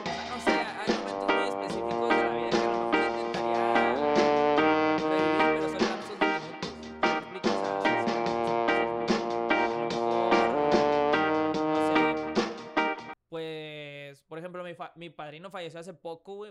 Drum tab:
CC |x---------------|----------------|----------------|----------------|
HH |-xxxxxx-xxx-xxo-|xxxxxxx-xxxxxxox|xxx-xxx-xxx-xxox|xxx-xxxxxxxxxxxx|
SD |--o-o-------o---|----o-------o---|--o-o--o----o---|--o-o-------o---|
BD |o---o---oo--o---|o---o---oo--o---|o---o---oo--o---|o---o---o---o---|